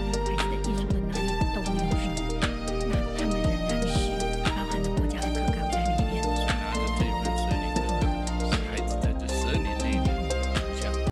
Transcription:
Already playing: analog synth bass G1, felt piano G3 A#3 D4 G4 A#4, ambient pad G3 C4 A#4, violin section A5
0.01 synth arpeggio sound A#5
0.12 felt piano A#4, synth arpeggio sound D5, violin section A#5, closed hi-hat
0.26 synth arpeggio sound G4, closed hi-hat
0.39 felt piano G4, synth arpeggio sound G5, clap, closed hi-hat
0.64 felt piano G3, synth arpeggio sound G4, closed hi-hat
0.77 synth arpeggio sound D5, closed hi-hat
0.89 analog synth bass D#1, felt piano G3, ambient pad D#4 G4 D#5, synth arpeggio sound D5, kick, closed hi-hat
1.03 synth arpeggio sound D#5
1.15 felt piano G4, synth arpeggio sound A#4, violin section A5, closed hi-hat
1.28 synth arpeggio sound G5, closed hi-hat
1.40 felt piano D#4, synth arpeggio sound D#5, kick, closed hi-hat
1.53 synth arpeggio sound A#4
1.65 felt piano G3, synth arpeggio sound D5, violin section G5, closed hi-hat
1.78 synth arpeggio sound D#5, closed hi-hat, mid tom
1.90 felt piano D#4, synth arpeggio sound A#4, violin section F5, kick, closed hi-hat
2.04 synth arpeggio sound G5, mid tom
2.16 felt piano D#4, synth arpeggio sound D#5, closed hi-hat
2.29 synth arpeggio sound A#4, closed hi-hat
2.41 felt piano A#3, synth arpeggio sound D5, violin section D#5, kick, clap, closed hi-hat
2.67 felt piano G4, synth arpeggio sound A#4, closed hi-hat
2.80 synth arpeggio sound G5, closed hi-hat
2.91 felt piano A#3, violin section D5, synth arpeggio sound D#5, kick, closed hi-hat
3.06 synth arpeggio sound A#4
3.16 felt piano D#4, synth arpeggio sound D5, violin section D#5, closed hi-hat
3.31 synth arpeggio sound D#5, closed hi-hat
3.44 felt piano D4, synth arpeggio sound A#4, kick, closed hi-hat
3.57 synth arpeggio sound G5
3.69 felt piano A#3, synth arpeggio sound D#5, closed hi-hat
3.82 synth arpeggio sound A#4, closed hi-hat, mid tom
3.93 felt piano G3, synth arpeggio sound D5, violin section G5, kick, closed hi-hat
4.08 synth arpeggio sound D#5
4.20 felt piano G4, synth arpeggio sound A#4, closed hi-hat
4.33 synth arpeggio sound G5, closed hi-hat
4.45 felt piano D#4, synth arpeggio sound D#5, violin section A#5, kick, clap, closed hi-hat
4.59 synth arpeggio sound A#4
4.71 felt piano G3, synth arpeggio sound D5, closed hi-hat
4.84 synth arpeggio sound D#5, closed hi-hat
4.96 analog synth bass A#1, felt piano D4, ambient pad A4, synth arpeggio sound A4, kick, closed hi-hat
5.10 synth arpeggio sound F5
5.22 felt piano D4, synth arpeggio sound D5, violin section G5, closed hi-hat
5.35 synth arpeggio sound A4, closed hi-hat
5.47 felt piano A3, synth arpeggio sound A#4, kick, closed hi-hat
5.61 synth arpeggio sound D5
5.73 felt piano F4, synth arpeggio sound A4, violin section F5, closed hi-hat
5.86 synth arpeggio sound F5, closed hi-hat, mid tom
5.98 felt piano A3, synth arpeggio sound D5, violin section A5, kick, closed hi-hat
6.11 synth arpeggio sound A4, mid tom
6.23 felt piano D4, synth arpeggio sound A#4, closed hi-hat
6.36 synth arpeggio sound D5, closed hi-hat
6.49 felt piano A#3, synth arpeggio sound A4, kick, clap, closed hi-hat
6.62 synth arpeggio sound F5
6.74 felt piano A3, synth arpeggio sound D5, violin section C6, closed hi-hat
6.87 synth arpeggio sound A4, closed hi-hat
6.99 felt piano F3, synth arpeggio sound A#4, ambient pad A#4, violin section A#5, kick, closed hi-hat
7.13 synth arpeggio sound D5
7.25 felt piano F4, synth arpeggio sound A4, closed hi-hat
7.38 synth arpeggio sound F5, closed hi-hat
7.50 felt piano D4, synth arpeggio sound D5, violin section A5, kick, closed hi-hat
7.63 synth arpeggio sound A4
7.76 felt piano F3, synth arpeggio sound A#4, closed hi-hat
7.89 synth arpeggio sound D5, closed hi-hat, mid tom
8.01 felt piano D4, synth arpeggio sound A4, violin section G5, kick, closed hi-hat
8.14 synth arpeggio sound F5
8.27 felt piano D4, violin section F5, synth arpeggio sound A#5, closed hi-hat
8.40 synth arpeggio sound A#4, closed hi-hat
8.53 felt piano A3, kick, clap, closed hi-hat
8.77 felt piano F4, synth arpeggio sound A#4, closed hi-hat
8.90 synth arpeggio sound D5, closed hi-hat
9.02 analog synth bass C2, felt piano C4, ambient pad C4 G4 D#5, synth arpeggio sound D#5, kick, closed hi-hat
9.15 synth arpeggio sound G5
9.28 felt piano G4, synth arpeggio sound C5, violin section A5, closed hi-hat
9.41 synth arpeggio sound C6, closed hi-hat
9.54 felt piano D#4, synth arpeggio sound G4, kick, closed hi-hat
9.67 synth arpeggio sound C5
9.79 felt piano C4, synth arpeggio sound D#5, violin section G5, closed hi-hat
9.92 synth arpeggio sound G5, closed hi-hat, mid tom
10.05 felt piano G3, synth arpeggio sound C5, violin section F5, kick, closed hi-hat
10.18 synth arpeggio sound C6, mid tom
10.30 synth arpeggio sound G4, felt piano C5, closed hi-hat
10.42 synth arpeggio sound C5, closed hi-hat
10.55 felt piano G4, synth arpeggio sound D#5, violin section D#5, kick, clap, closed hi-hat
10.69 synth arpeggio sound G5
10.81 felt piano G3, synth arpeggio sound C5, closed hi-hat
10.94 synth arpeggio sound C6, closed hi-hat
11.06 synth arpeggio sound G4, felt piano G4, closed hi-hat

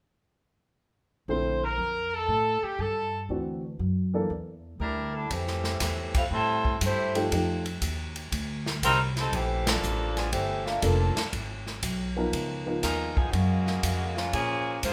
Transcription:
1.28 upright bass A#1, grand piano D3 A3 C4 E4, saxophone section C5
1.64 saxophone section A#4
1.78 upright bass F2
2.14 saxophone section A4
2.28 upright bass A2
2.63 saxophone section G4, muted upright bass stroke
2.78 upright bass G2, saxophone section A4
3.29 upright bass D2, grand piano E3 C4 D4 F#4
3.79 upright bass F#2
4.14 grand piano E3 A#3 D4 A4
4.30 upright bass E2
4.80 upright bass D2, saxophone section G3 D4 E4 A#4
5.13 saxophone section G3 D4 E4 A4
5.30 upright bass F2, saxophone section E3 A3 C4 G4, kick, ride
5.47 snare
5.64 snare
5.80 upright bass E2, kick, snare, hi-hat pedal, ride
6.14 saxophone section G3 A3 C4 F4, kick, ride
6.31 upright bass A2, saxophone section G3 C4 E4 A4, kick
6.65 kick
6.81 upright bass G2, saxophone section G4, kick, hi-hat pedal, ride
6.85 saxophone section A3 E4 C5
7.15 grand piano F3 A3 D#4 G4, ride
7.31 upright bass F2, grand piano F3 A3 D#4 G4, kick, ride
7.66 ride
7.82 upright bass D#2, kick, hi-hat pedal, ride
8.16 ride
8.32 upright bass D2, kick, ride
8.66 snare
8.82 upright bass C2, saxophone section G3 C4 D#4 A#4, kick, hi-hat pedal, ride
9.17 saxophone section G3 C4 D#4 A4, snare, ride
9.32 upright bass A#1, saxophone section E3 A3 C4 G4, kick, ride
9.67 saxophone section F3 A#3 D4 A4, snare, ride
9.82 upright bass A1, hi-hat pedal
10.17 saxophone section F3 B3 D4 G#4, snare, ride
10.31 upright bass G1, saxophone section E3 A3 C4 G4, kick, ride
10.66 saxophone section A3 A#3 D4 F4, snare
10.82 upright bass F1, grand piano F3 A#3 D4 A4, saxophone section F3 A#3 D4 A4, kick, hi-hat pedal, ride
11.17 muted upright bass stroke, snare, ride
11.32 upright bass G#1, kick, ride
11.67 snare
11.83 upright bass B1, kick, hi-hat pedal, ride
12.16 grand piano F3 B3 D#4 A#4
12.33 upright bass C#2, kick, ride
12.66 grand piano F3 B3 D#4 A#4
12.83 upright bass D#2, saxophone section G#3 D#4 F4 A#4, kick, snare, hi-hat pedal, ride
13.16 saxophone section F3 B3 D#4 G#4, kick
13.31 upright bass F#2, saxophone section C#3 G#3 A#3 F#4, kick, ride
13.67 snare
13.83 upright bass F2, kick, hi-hat pedal, ride
14.15 saxophone section G#3 A#3 C#4 F4, snare
14.32 upright bass A#2, saxophone section F3 A#3 C#4 G#4, kick, ride
14.83 upright bass G#2, saxophone section A#3 F4 G#4 C5, kick, hi-hat pedal, ride

